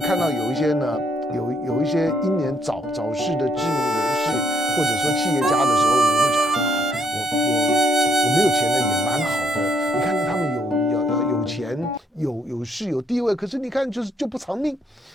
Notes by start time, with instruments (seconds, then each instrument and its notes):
Already playing: steel-string acoustic guitar C4 D4 F#4, harmonica F#5
0.18 steel-string acoustic guitar D2
0.55 steel-string acoustic guitar D4
0.93 steel-string acoustic guitar F#4
1.30 steel-string acoustic guitar D2
1.69 steel-string acoustic guitar D4
2.07 steel-string acoustic guitar C4
2.44 steel-string acoustic guitar D2
2.83 steel-string acoustic guitar D4
3.19 steel-string acoustic guitar F#4
3.56 steel-string acoustic guitar D2, harmonica A4
3.94 steel-string acoustic guitar D4
4.30 steel-string acoustic guitar C4, harmonica F#5
4.68 steel-string acoustic guitar D2
5.06 steel-string acoustic guitar D4
5.42 steel-string acoustic guitar F#4, harmonica D5
5.80 steel-string acoustic guitar D2
6.19 steel-string acoustic guitar D4
6.55 steel-string acoustic guitar C4, harmonica F5
6.93 steel-string acoustic guitar D2, harmonica F#5
7.32 steel-string acoustic guitar D4
7.68 steel-string acoustic guitar F#4
8.05 steel-string acoustic guitar D2
8.43 steel-string acoustic guitar D4
8.80 steel-string acoustic guitar C4
9.16 steel-string acoustic guitar D2
9.26 harmonica E5
9.55 steel-string acoustic guitar D4
9.93 steel-string acoustic guitar F#4
10.30 steel-string acoustic guitar D2
10.71 steel-string acoustic guitar D4
11.08 steel-string acoustic guitar C4
11.46 steel-string acoustic guitar A2
11.83 steel-string acoustic guitar C#4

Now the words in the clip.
看到有一些呢，有有一些英年早早逝的知名人士，或者说企业家的时候呢，你会觉得啊，我我我没有钱呢，也蛮好的。你看到他们有有有有钱，有有势有地位，可是你看就是就不长命。